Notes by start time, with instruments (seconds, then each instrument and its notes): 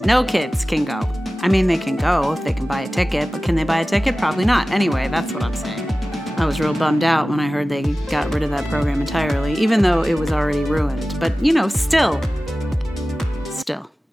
Already playing: analog synth pad E4
0.03 detuned saw bass A1, analog synth pad A3 C4, synth pluck A4, grand piano E5, kick, snare, closed hi-hat, riser, shaker
0.16 synth pluck A3, closed hi-hat, shaker
0.27 synth pluck A3, grand piano F#5, snare, open hi-hat
0.41 detuned saw bass A1, synth pluck G4, closed hi-hat, shaker
0.53 synth pluck A3, kick, snare, closed hi-hat, shaker
0.65 synth pluck A3, closed hi-hat, shaker
0.77 detuned saw bass A1, synth pluck A4, snare, open hi-hat
0.90 synth pluck A3, closed hi-hat, shaker
1.00 synth pluck A4, grand piano F#5, kick, snare, closed hi-hat, shaker
1.14 detuned saw bass A1, synth pluck A3, closed hi-hat, shaker
1.26 synth pluck A3, snare, open hi-hat
1.39 synth pluck G4, closed hi-hat, shaker
1.49 synth pluck A3, grand piano D5, kick, snare, closed hi-hat, shaker
1.63 detuned saw bass A1, synth pluck A3, closed hi-hat, shaker
1.73 synth pluck A4, grand piano E5, snare, open hi-hat
1.87 synth pluck A3, closed hi-hat, shaker
1.98 detuned saw bass G1, analog synth pad G3 B3 D4, synth pluck A4, grand piano F#5, kick, snare, closed hi-hat, shaker
2.12 synth pluck A3, closed hi-hat, shaker
2.22 synth pluck A3, grand piano G5, snare, open hi-hat
2.36 detuned saw bass G1, synth pluck G4, closed hi-hat, shaker
2.48 synth pluck A3, kick, snare, closed hi-hat, shaker
2.60 synth pluck A3, closed hi-hat, shaker
2.72 detuned saw bass G1, synth pluck A4, snare, open hi-hat
2.85 synth pluck A3, closed hi-hat, shaker
2.95 synth pluck A4, grand piano G5, kick, snare, closed hi-hat, shaker
3.09 detuned saw bass G1, synth pluck A3, closed hi-hat, shaker
3.21 synth pluck A3, snare, open hi-hat
3.34 synth pluck G4, closed hi-hat, shaker
3.44 synth pluck A3, grand piano C5, kick, snare, closed hi-hat, shaker
3.58 detuned saw bass G1, synth pluck A3, closed hi-hat, shaker
3.68 synth pluck A4, grand piano D5, snare, open hi-hat
3.82 synth pluck A3, closed hi-hat, shaker
3.92 detuned saw bass D2, analog synth pad D3 A3 C4 F#4, synth pluck A4, grand piano E5, kick, snare, closed hi-hat, shaker
4.07 synth pluck A3, snare, closed hi-hat, shaker
4.17 synth pluck A3, grand piano F#5, snare, open hi-hat
4.31 detuned saw bass D2, synth pluck F#4, snare, closed hi-hat, shaker
4.43 synth pluck A4, kick, snare, closed hi-hat, shaker
4.56 synth pluck A3, snare, closed hi-hat, shaker
4.67 detuned saw bass D2, synth pluck A3, snare, open hi-hat
4.80 synth pluck F#4, snare, closed hi-hat, shaker
4.90 synth pluck A4, grand piano F#5, kick, snare, closed hi-hat, shaker
5.04 detuned saw bass D2, synth pluck A3, snare, closed hi-hat, shaker
5.16 synth pluck A3, snare, open hi-hat
5.29 synth pluck F#4, snare, closed hi-hat, shaker
5.39 synth pluck A4, grand piano D5, kick, snare, closed hi-hat, shaker
5.53 detuned saw bass D2, synth pluck A3, snare, closed hi-hat, shaker
5.63 synth pluck A3, grand piano E5, snare, open hi-hat
5.77 synth pluck F#4, snare, closed hi-hat, shaker
5.88 detuned saw bass C2, analog synth pad C3 G3 B3 E4, synth pluck A4, grand piano F#5, kick, snare, closed hi-hat, shaker
6.02 synth pluck A3, snare, closed hi-hat, shaker
6.12 synth pluck A4, grand piano G5, snare, open hi-hat
6.26 detuned saw bass C2, synth pluck A3, snare, closed hi-hat, shaker
6.38 synth pluck A4, kick, snare, closed hi-hat, shaker
6.51 synth pluck A3, snare, closed hi-hat, shaker
6.62 detuned saw bass C2, synth pluck A4, snare, open hi-hat
6.75 synth pluck A3, snare, closed hi-hat, shaker
7.84 detuned saw bass A1, analog synth pad A3 C4 E4, synth pluck A4, kick, closed hi-hat, crash, shaker
7.97 synth pluck A3, closed hi-hat, shaker
8.07 synth pluck A3, grand piano C5, violin section C5, open hi-hat, shaker
8.21 detuned saw bass A1, synth pluck G4, closed hi-hat, shaker
8.32 synth pluck A3, grand piano D5, violin section D5, kick, clap, closed hi-hat, shaker
8.46 synth pluck A3, closed hi-hat, shaker
8.56 detuned saw bass A1, synth pluck A4, grand piano E5, violin section E5, open hi-hat, shaker
8.70 synth pluck A3, closed hi-hat, shaker
8.82 synth pluck A3, kick, closed hi-hat, shaker
8.94 detuned saw bass A1, synth pluck A4, closed hi-hat, shaker
9.06 synth pluck A3, open hi-hat, shaker
9.19 synth pluck A3, closed hi-hat, shaker
9.29 synth pluck A4, grand piano E5, violin section E5, kick, clap, closed hi-hat, shaker
9.43 detuned saw bass E1, synth pluck A3, closed hi-hat, shaker
9.55 synth pluck G4, open hi-hat, shaker
9.68 synth pluck D4, closed hi-hat, shaker
9.78 detuned saw bass G1, analog synth pad G3 B3 D4, synth pluck D4, grand piano D5, violin section D5, kick, closed hi-hat, shaker
9.92 synth pluck A4, closed hi-hat, shaker
10.04 synth pluck D4, open hi-hat, shaker
10.16 detuned saw bass G1, synth pluck D4, closed hi-hat, shaker
10.27 synth pluck G4, grand piano B4, violin section B4, kick, clap, closed hi-hat, shaker
10.41 synth pluck D4, closed hi-hat, shaker
10.51 detuned saw bass G1, synth pluck D4, violin section D5, grand piano D5, open hi-hat, shaker
10.65 synth pluck B4, closed hi-hat, shaker
10.77 synth pluck D4, kick, closed hi-hat, shaker
10.90 detuned saw bass G1, synth pluck D4, closed hi-hat, shaker
11.01 synth pluck A4, open hi-hat, shaker
11.14 synth pluck D4, closed hi-hat, shaker
11.26 synth pluck D4, kick, clap, closed hi-hat, shaker
11.38 detuned saw bass D1, closed hi-hat, shaker
11.50 synth pluck D4, open hi-hat, shaker
11.63 synth pluck D4, closed hi-hat, shaker
11.75 detuned saw bass D2, analog synth pad D3 A3 C4 F#4, synth pluck A4, kick, closed hi-hat, shaker
11.87 synth pluck D4, closed hi-hat, shaker
11.98 synth pluck D4, violin section D5, grand piano D5, open hi-hat, shaker
12.12 detuned saw bass D2, synth pluck F#4, closed hi-hat, shaker
12.22 synth pluck D4, violin section C5, grand piano C5, kick, clap, closed hi-hat, shaker
12.36 synth pluck D4, closed hi-hat, shaker
12.46 detuned saw bass D2, synth pluck A4, violin section B4, grand piano B4, open hi-hat, shaker
12.60 synth pluck D4, closed hi-hat, shaker
12.72 synth pluck D4, kick, closed hi-hat, shaker
12.85 detuned saw bass D2, synth pluck A4, closed hi-hat, shaker
12.96 synth pluck D4, open hi-hat, shaker
13.09 synth pluck D4, closed hi-hat, shaker
13.19 synth pluck A4, grand piano B4, violin section B4, kick, clap, closed hi-hat, shaker
13.33 detuned saw bass A1, synth pluck D4, closed hi-hat, shaker
13.45 synth pluck G4, open hi-hat, shaker
13.58 synth pluck C4, closed hi-hat, shaker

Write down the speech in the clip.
No kids can go. I mean, they can go if they can buy a ticket, but can they buy a ticket? Probably not. Anyway, that's what I'm saying. I was real bummed out when I heard they got rid of that program entirely, even though it was already ruined. But, you know, still, Still,